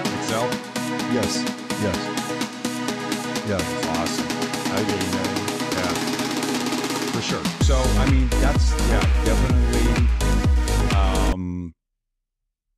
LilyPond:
<<
  \new Staff \with { instrumentName = "Supersaw synth" } { \time 4/4 \key gis \minor \tempo 4 = 127 <b dis' gis'>8. <b dis' b'>16 r8 <b dis' b'>8 <b dis' gis'>8. <b dis' b'>16 r8 <b dis' b'>8 | <b dis' gis'>8. <b dis' b'>16 r8 <b dis' b'>8 <b dis' gis'>8. <b dis' b'>16 r8 <b dis' b'>8 | <b dis' gis'>8. <b dis' b'>16 <b dis' gis'>8. <b dis' b'>16 <b dis' gis'>8. <b dis' b'>16 <b dis' gis'>8. <b dis' b'>16 | <b dis' gis'>8 <b dis' gis'>8 <b dis' gis'>8 <b dis' gis'>8 <b dis' gis'>8 <b dis' gis'>8 r4 |
<b dis' gis'>8. <b dis' b'>16 r8 <b dis' b'>8. <b dis' ais'>8 <b dis' gis'>8 <b dis' ais'>8. | <b dis' gis'>8. <b dis' b'>16 r8 <b dis' b'>8. <b dis' ais'>8 <b dis' gis'>8 <b dis' ais'>8. | }
  \new Staff \with { instrumentName = "Detuned saw bass" } { \clef bass \time 4/4 \key gis \minor r1 | r1 | r1 | r1 |
r8 gis,,8 r8 gis,,8 r8 gis,,8 r8 gis,,8 | r8 gis,,8 r8 gis,,8 r8 gis,,8 r8 gis,,8 | }
  \new DrumStaff \with { instrumentName = "Drums" } \drummode { \time 4/4 <hh sn>16 hh16 <hho sn>16 hh16 <hh sn>16 hh16 <hho sn>16 hh16 <hh sn>16 hh16 <hho sn>16 hh16 <hh sn>16 hh16 <hho sn>16 hh16 | <hh sn>16 hh16 <hho sn>16 hh16 <hh sn>16 hh16 <hho sn>16 hh16 <hh sn>16 hh16 <hho sn>16 hh16 <hh sn>16 hh16 <hho sn>16 hh16 | <hh sn>16 <hh sn>16 <hho sn>16 <hh sn>16 <hh sn>16 <hh sn>16 <hho sn>16 <hh sn>16 <hh sn>16 <hh sn>16 <hho sn>16 <hh sn>16 <hh sn>16 <hh sn>16 <hho sn>16 sn16 | <hh sn>32 sn32 <hh sn>32 sn32 <hho sn>32 sn32 <hh sn>32 sn32 <hh sn>32 sn32 <hh sn>32 sn32 <hho sn>32 sn32 <hh sn>32 sn32 <hh sn>32 sn32 <hh sn>32 sn32 <hho sn>32 sn32 <hh sn>32 sn32 \tuplet 3/2 { sn8 sn8 sn8 } |
<cymc hh bd>16 hh16 <hho cymr>16 hh16 <hc hh bd>16 hh16 <hho cymr>16 hh16 <hh bd>16 hh16 <hho cymr>16 hh16 <hc hh bd>16 hh16 <hho cymr>16 hh16 | <hh bd>16 hh16 <hho cymr>16 hh16 <hc hh bd>16 hh16 <hho cymr>16 hh16 <hh bd>16 hh16 <hho cymr>16 hh16 <hc hh bd>16 hh16 <hho cymr>16 hh16 | }
>>